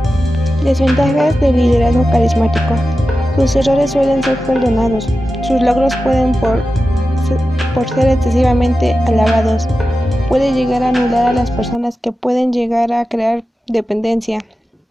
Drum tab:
CC |x---------------|----------------|----------------|----------------|
HH |x-x-x-x-x-x-x---|x-x-x-x-x-x-x---|x-x-x-x-x-x-x---|x-x-x-x-x-x-x---|
CP |--------x-------|--------x-------|--------x-------|--------x-------|
SD |-----------r----|-------------r--|-----------r----|-------------r--|
BD |o-----------o---|o-----------o---|o-----------o---|o---------o-o-o-|

CC |----------------|----------------|----------------|
HH |x-x-x-x-x-x-x---|x-x-x-x-x-x-x---|x-x-x-x-x-x-x---|
CP |--------x-------|--------x-------|--------x-------|
SD |-----------r----|-------------r--|-----------r----|
BD |o-----------o---|o-----------o---|o-----------o---|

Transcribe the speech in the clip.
Desventajas del liderazgo carismático. Sus errores suelen ser perdonados. Sus logros pueden por, por ser excesivamente alabados. Puede llegar a anular a las personas que pueden llegar a crear dependencia.